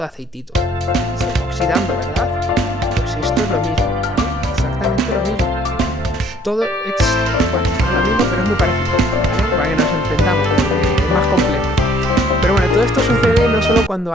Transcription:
0.54 F1 F3 A3 C4 F4 A4 C5 F5, kick, closed hi-hat
0.81 closed hi-hat
0.88 F4 A4 C5 F5
0.95 A1, kick, snare, closed hi-hat
1.20 F4 A4 C5 F5, kick, snare, closed hi-hat
1.28 snare
1.35 C2, kick, closed hi-hat
1.60 F4 A4 C5 F5, closed hi-hat
1.75 F#1 C5, snare, closed hi-hat
1.89 F4 A4 C5 F5
2.01 A4, closed hi-hat
2.16 F1 F3 A3 D4 F4 A4 D5 F5, kick, closed hi-hat
2.42 closed hi-hat
2.49 F4 A4 D5 F5
2.57 G1, kick, snare, closed hi-hat
2.81 F4 A4 D5 G5, kick, closed hi-hat
2.90 snare
2.97 A1, kick, closed hi-hat
3.22 C2 F4 G4 A4 D5 F5, closed hi-hat
3.37 G#1 A4, snare, closed hi-hat
3.50 F4 A4 D5 F5
3.64 D5, closed hi-hat
3.77 G1 G2 F3 G3 B3 D4 G4 B4 D5 F5, kick, closed hi-hat
4.03 A5 F6, closed hi-hat
4.17 D2 F5 D6, kick, snare, closed hi-hat
4.43 D5 B5, kick, snare, closed hi-hat
4.57 C2 C3 E3 A#3 C4 E4 G4, kick, closed hi-hat
4.84 A#1 G4 A#4 C5 E5, closed hi-hat
4.98 C#2 D5, snare, closed hi-hat
5.11 G4 A#4 C5 D5
5.24 C5, closed hi-hat
5.38 C2 C3 F3 A3 C4 F4 A4 C5 F5, kick, closed hi-hat
5.65 F5 D6, closed hi-hat
5.79 D2 E5 C6, kick, snare, closed hi-hat
6.05 C5 A5, kick, closed hi-hat
6.13 snare
6.20 kick, crash
6.61 G4 D5
6.99 A1 A2 A3 C4 E4 A4 C5, kick, crash
7.26 A#4, ride
7.33 A3 C4 E4 A4 D5
7.40 E2 C4 E4 A4, kick, snare, ride
7.53 A3 C4 E4 A4 C5
7.65 kick, snare, ride
7.73 snare
7.79 C2 C3 D3 G3 A#3 C4 F4 G4 C5, kick, ride
7.92 C4 D4 F4 G4 A#4
8.05 ride
8.19 A1 C4 D4 F4 G4 A#4 C5, snare, ride
8.46 F#1, ride
8.59 F1 A3 C4 E4 F4 A4 C5, kick, ride
8.64 F4
8.85 F4 A4 C5, ride
8.93 A3 C4 F4 A4 C5
8.99 A1, kick, snare, ride
9.12 A3 C4 F4 A4 D5
9.24 kick, ride
9.28 A4, snare
9.39 C2 C4 F4 A4, kick, ride
9.51 A3 C4 F4 A4 C5
9.64 ride
9.78 A1 A3 C4 F4 A4 C5 D5, snare, ride
10.05 G#1, ride
10.18 G1 G2 G3 B3 D4 G4 B4, kick, ride
10.44 A4, ride
10.51 G3 B3 D4 G4 B4
10.58 E2 B3 D4 G4, kick, snare, ride
10.71 G3 B3 D4 G4 B4
10.84 kick, snare, ride
10.98 D2 D4 G4 B4, kick, ride
11.10 G3 B3 D4 G4 D5
11.24 ride
11.37 B1 G3 B3 D4 G4 A4 D5, snare, ride
11.63 C#2, ride
11.77 C2 C3 G3 C4 D4 E4 G4 C5, kick, ride
11.82 E4
12.03 E4 G4 C5, ride
12.09 G3 C4 E4 G4 C5
12.17 D2, kick, snare, ride
12.30 G3 C4 E4 G4 C5
12.43 C2 A4, kick, ride
12.57 A#1 A#2 F3 G#3 A#3 C4 D4 F4 G#4, kick, ride
12.63 D4
12.70 A#3 D4 F4 G#4 A#4
12.82 ride
12.97 G#1 A#3 D4 F4 G#4 A#4 C5, snare
13.10 mid tom
13.23 E2, floor tom
13.36 D#2 D#3 G3 A#3 D#4 G4 A#4 D#5, kick, ride
13.62 G4 A#4 D#5, ride
13.68 G3 A#3 D#4 G4 A4
13.76 D2, kick, snare, ride

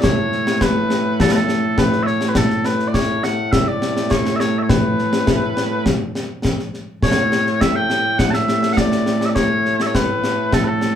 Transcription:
Already playing: A2 A3
0.04 C#5, concert bass drum, snare
0.32 snare
0.47 snare
0.61 B4, concert bass drum, snare
0.90 snare
1.20 A4, concert bass drum, snare
1.31 B4
1.36 A4
1.49 snare
1.78 B4, concert bass drum, snare
1.93 snare
2.03 C#5 E5, snare
2.21 snare
2.28 B4
2.35 A4, concert bass drum, snare
2.50 snare
2.65 B4, snare
2.79 snare
2.88 D5
2.94 C#5, concert bass drum, snare
3.24 F#5, snare
3.52 E5, concert bass drum, snare
3.68 D5
3.82 snare
3.97 snare
4.10 C#5, concert bass drum, snare
4.26 snare
4.36 E5
4.40 C#5, snare
4.58 E5
4.63 C#5
4.69 B4, concert bass drum, snare
4.99 snare
5.13 snare
5.27 concert bass drum, snare
5.57 snare
5.86 concert bass drum, snare
6.15 snare
6.45 concert bass drum, snare
6.59 snare
6.74 snare
7.03 A2 A3 C#5, concert bass drum, snare
7.17 snare
7.32 snare
7.47 snare
7.61 E5, concert bass drum, snare
7.76 G5
7.90 snare
8.19 F#5, concert bass drum, snare
8.31 E5 A5, snare
8.48 snare
8.63 snare
8.73 F#5
8.77 D5, concert bass drum, snare
8.92 snare
9.06 snare
9.21 snare
9.25 D5 E5
9.35 C#5, concert bass drum, snare
9.65 snare
9.80 E5, snare
9.87 C#5
9.95 B4, concert bass drum, snare
10.24 snare
10.53 A4, concert bass drum, snare
10.64 A4 B4
10.81 snare

